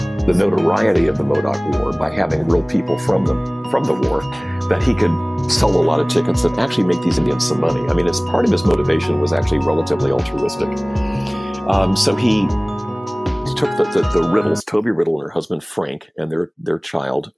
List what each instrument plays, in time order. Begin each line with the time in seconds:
Already playing: cello G#2, steel-string acoustic guitar G#2 D#4 G#4, mandolin C#5
0.00 shaker
0.18 steel-string acoustic guitar G#4, kick, shaker
0.38 shaker
0.57 steel-string acoustic guitar B3, mandolin D#5
0.76 shaker
0.95 cello G#2, steel-string acoustic guitar D#4, kick, snare, shaker
1.15 low conga, shaker
1.34 steel-string acoustic guitar G#4, mandolin G#4
1.54 mandolin G#4, shaker
1.72 steel-string acoustic guitar B3, mandolin D#5, kick, shaker
1.92 cello D#2, shaker
2.11 steel-string acoustic guitar D#4
2.30 cello D#2, low conga, shaker
2.49 cello B2, steel-string acoustic guitar B2 B4, ambient pad D#3 B3 F#4, kick, shaker
2.69 shaker
2.88 steel-string acoustic guitar D#4, glockenspiel B5
3.07 low conga, shaker
3.26 steel-string acoustic guitar B4, glockenspiel D#6, kick, shaker
3.46 shaker
3.65 steel-string acoustic guitar B3, glockenspiel B5
3.84 shaker
4.03 steel-string acoustic guitar D#4, kick, snare, shaker
4.22 glockenspiel B5, low conga, shaker
4.41 cello F#2, steel-string acoustic guitar B4
4.61 glockenspiel D#6, shaker
4.80 steel-string acoustic guitar B3, kick, shaker
4.99 glockenspiel B5, shaker
5.19 steel-string acoustic guitar D#4
5.38 low conga, shaker
5.43 shaker
5.48 shaker
5.52 shaker
5.57 cello B2, steel-string acoustic guitar B2 B4, glockenspiel B5, kick, shaker
5.62 shaker
5.67 shaker
5.72 shaker
5.96 steel-string acoustic guitar D#4, glockenspiel D#6
6.15 shaker
6.34 steel-string acoustic guitar B4, glockenspiel B5, kick, shaker
6.41 shaker
6.47 shaker
6.54 shaker
6.60 shaker
6.67 shaker
6.73 steel-string acoustic guitar B3
6.80 shaker
6.92 glockenspiel B5, shaker
7.11 cello B2, steel-string acoustic guitar D#4, kick, snare, shaker
7.30 glockenspiel D#6, shaker
7.50 steel-string acoustic guitar B4
7.68 glockenspiel B5, low conga, shaker
7.88 steel-string acoustic guitar B3, kick, shaker
8.07 cello F#2, shaker
8.26 steel-string acoustic guitar D#4, glockenspiel B5
8.45 cello F#2, shaker
8.64 cello F#2, ambient pad C#3 A#3, steel-string acoustic guitar F#3 A#4, glockenspiel D#6, kick, shaker
8.84 low conga, shaker
9.03 steel-string acoustic guitar F#4, glockenspiel A#5
9.42 steel-string acoustic guitar A#4, kick, shaker
9.60 glockenspiel A#5, shaker
9.80 steel-string acoustic guitar C#4
9.99 glockenspiel D#6, low conga, shaker
10.19 steel-string acoustic guitar F#4, kick, snare, shaker
10.38 glockenspiel A#5, shaker
10.57 cello C#2, steel-string acoustic guitar A#4
10.77 shaker
10.95 steel-string acoustic guitar C#4, glockenspiel A#5, kick, shaker
11.15 low conga, shaker
11.20 shaker
11.25 shaker
11.30 shaker
11.34 steel-string acoustic guitar F#4, glockenspiel D#6
11.54 shaker
11.72 steel-string acoustic guitar G#2 G#4, cello G#2, ambient pad B2 G#3, glockenspiel B5, kick, shaker
11.92 shaker
11.99 shaker
12.05 shaker
12.11 steel-string acoustic guitar D#4, shaker
12.18 shaker
12.24 shaker
12.30 glockenspiel B5, low conga, shaker
12.49 steel-string acoustic guitar G#4, kick, shaker
12.68 glockenspiel D#6
12.78 shaker
12.88 steel-string acoustic guitar B3
13.07 glockenspiel B5, shaker
13.26 steel-string acoustic guitar D#4, kick, snare, shaker
13.45 low conga, shaker
13.64 mandolin G#4, steel-string acoustic guitar G#4, glockenspiel F6
13.84 mandolin G#4, shaker
13.90 shaker
13.97 shaker
14.03 steel-string acoustic guitar B3, mandolin D#5, glockenspiel B5, kick, shaker
14.10 shaker
14.16 shaker
14.23 glockenspiel D#6, shaker
14.42 cello G#2, steel-string acoustic guitar D#4, glockenspiel F#6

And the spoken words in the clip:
the notoriety of the Modoc War by having real people from the from the war that he could sell a lot of tickets and actually make these Indians some money. I mean, as part of his motivation was actually relatively altruistic. Um, so he took the, the, the Riddles, Toby Riddle and her husband Frank, and their their child